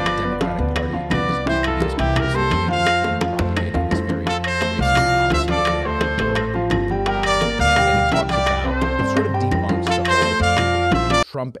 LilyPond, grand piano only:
\new Staff \with { instrumentName = "Grand piano" } { \time 4/4 \key f \major \tempo 4 = 171 <f f' f''>8 <b b' d''>8 <f f' f''>8 <b b' d''>4 <f f' f''>8 <b b' d''>4 | <e e' e''>4 <g g' bes'>8 <e e' e''>4 <g bes g'>4 <f f' f''>8~ | <f f' f''>8 <a a' c''>8 <f f' f''>8 <a a' c''>4 <f f' f''>8 <a a' c''>4 | <f f' f''>4 <a a' c''>4 <f f' f''>4 <f f' f''>8 <f f' f''>8~ |
<f f' f''>8 <a a' c''>4 <a a' c''>4 <f f' f''>4 <g g' g''>8 | <g g' g''>4 <bes bes' d''>4 <g g' g''>4 <g g' g''>8 <g g' g''>8~ | <g g' g''>8 <c' c'' d''>4 <c' c'' d''>4 <g g' g''>4 <f f' f''>8 | <f f' f''>4 <a a' c''>4 <f f' f''>4 <f f' f''>8 <f f' f''>8 | }